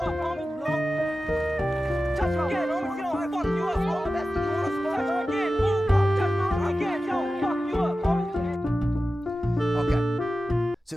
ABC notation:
X:1
M:7/8
L:1/16
Q:1/4=98
K:Fmix
V:1 name="Clarinet"
c2 z2 e6 d4 | c6 z2 G2 A2 G2- | G4 B2 A4 G4 | F12 z2 |
z6 A4 G2 F2 |]
V:2 name="Grand piano"
F2 E2 D,2 E2 B2 G2 F2 | F2 D2 C2 D2 A2 G2 F2 | F2 D2 C2 D2 A2 G2 F2 | F2 D2 C2 D2 A2 G2 F2 |
D2 D2 F2 D2 D2 F2 F2 |]
V:3 name="Upright bass" clef=bass
E,,2 z6 E,,2 C,,4 | F,,2 z6 F, z F, z D,,2 | G,,2 z6 G,,2 G,,4 | F,,2 z6 F, z F, z F,,2 |
B,,, B,,,2 z2 B,,,3 B,,2 z2 B,, z |]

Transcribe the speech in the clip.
up, homie. Touch him again, homie. You don't fuck you up, homie. You want to Touch him again, fool. Touch my homie again. Tell him fuck you up, homie. Okay. So